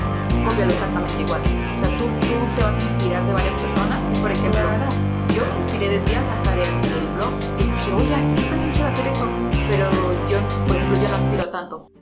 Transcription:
Already playing: picked electric bass G1, overdriven electric guitar G2, harmonium G2 F3, transistor combo organ F3 G4 C5 D5
0.30 picked electric bass A#1, overdriven electric guitar A#2, kick, closed hi-hat
0.50 closed hi-hat
0.69 picked electric bass G1, overdriven electric guitar G2, snare, closed hi-hat
1.08 snare, closed hi-hat
1.27 closed hi-hat
1.45 picked electric bass A#1, overdriven electric guitar A#2, kick, closed hi-hat
1.84 picked electric bass D2, overdriven electric guitar D3, kick, closed hi-hat
2.21 picked electric bass C2, overdriven electric guitar C3, snare, closed hi-hat
2.60 picked electric bass A#1, overdriven electric guitar A#2, kick, closed hi-hat
2.80 closed hi-hat
2.99 closed hi-hat
3.38 picked electric bass C#2, overdriven electric guitar C#3, kick, closed hi-hat
3.58 closed hi-hat
3.76 picked electric bass G1, overdriven electric guitar G2, snare, closed hi-hat
4.14 closed hi-hat
4.34 closed hi-hat
4.53 picked electric bass G1, overdriven electric guitar G2, kick, closed hi-hat
4.91 closed hi-hat
5.29 picked electric bass F1, overdriven electric guitar F2, snare, closed hi-hat
5.68 closed hi-hat
6.06 picked electric bass G1, overdriven electric guitar G2, kick, closed hi-hat
6.44 picked electric bass A#1, overdriven electric guitar A#2, kick, closed hi-hat
6.64 closed hi-hat
6.83 picked electric bass G1, overdriven electric guitar G2, snare, closed hi-hat
7.22 snare, closed hi-hat
7.41 closed hi-hat
7.59 picked electric bass A#1, overdriven electric guitar A#2, kick, closed hi-hat
7.98 picked electric bass D2, overdriven electric guitar D3, kick, closed hi-hat
8.37 picked electric bass C2, overdriven electric guitar C3, snare, closed hi-hat
8.76 picked electric bass A#1, overdriven electric guitar A#2, kick, closed hi-hat
8.96 closed hi-hat
9.15 closed hi-hat
9.52 picked electric bass C#2, overdriven electric guitar C#3, kick, closed hi-hat
9.72 closed hi-hat
9.91 picked electric bass G1, overdriven electric guitar G2, snare, closed hi-hat
10.31 snare, closed hi-hat
10.50 closed hi-hat
10.66 picked electric bass C2, overdriven electric guitar C3, transistor combo organ C3 G3 C5, kick, closed hi-hat
10.70 harmonium G2 D4, transistor combo organ G4
11.07 closed hi-hat

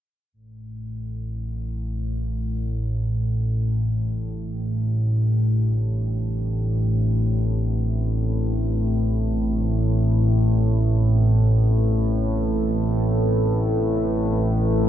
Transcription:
0.32 synth drone A1 A2, analog synth pad A2
0.94 analog synth pad C4
2.55 analog synth pad D4
3.69 analog synth pad G4
4.46 analog synth pad B4
9.52 analog synth pad E4
9.80 analog synth pad A4

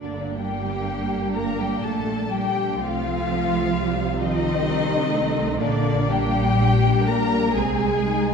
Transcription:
Already playing: double bass section G1, cello section D3, viola section A#3 D4, violin section D4 D5
0.38 cello section G3, violin section G4 G5
1.35 cello section A#3, violin section A#4 A#5
1.60 cello section G3, violin section G4 G5
1.83 double bass section A#1, cello section A3, violin section A4 A5
2.31 cello section G3, violin section G4 G5
2.77 double bass section C2, cello section F3, viola section A3 C4, violin section F4 F5
3.73 viola section G3 C4
4.18 cello section D#3, viola section F3, violin section D#4 D#5
4.65 viola section G3
5.11 viola section A3
5.59 double bass section A#1, cello section D3, viola section A#3 D4, violin section D4 D5
6.09 cello section G3, violin section G4 G5
6.58 viola section G3 D4
7.06 viola section G3, cello section A#3, violin section A#4 A#5
7.55 double bass section C2, cello section G#3, viola section G#3 C4, violin section G#4 G#5
8.05 viola section D#4

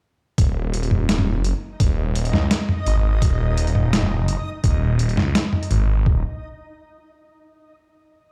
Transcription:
0.38 detuned saw bass D#1, synth texture D#4 D#5, kick, closed hi-hat
0.74 closed hi-hat
0.83 closed hi-hat
0.91 mid tom
1.09 snare, closed hi-hat
1.18 mid tom
1.36 detuned saw bass F#1
1.44 closed hi-hat
1.80 detuned saw bass D#1, kick, closed hi-hat
2.15 closed hi-hat
2.25 closed hi-hat
2.33 detuned saw bass C#2, snare, mid tom
2.51 snare, closed hi-hat
2.69 mid tom
2.86 detuned saw bass G#1, closed hi-hat
2.96 mid tom
3.22 detuned saw bass D#1, kick, closed hi-hat
3.57 closed hi-hat
3.67 closed hi-hat
3.75 mid tom
3.93 snare, closed hi-hat
4.02 mid tom
4.20 detuned saw bass F#1
4.28 closed hi-hat
4.64 detuned saw bass D#1, kick, closed hi-hat
4.99 closed hi-hat
5.09 closed hi-hat
5.17 detuned saw bass C#2, snare, mid tom
5.35 snare, closed hi-hat
5.53 mid tom
5.63 closed hi-hat
5.71 detuned saw bass G#1, closed hi-hat
5.80 mid tom
5.82 mid tom
5.84 mid tom
5.86 mid tom
6.06 detuned saw bass D#1, kick

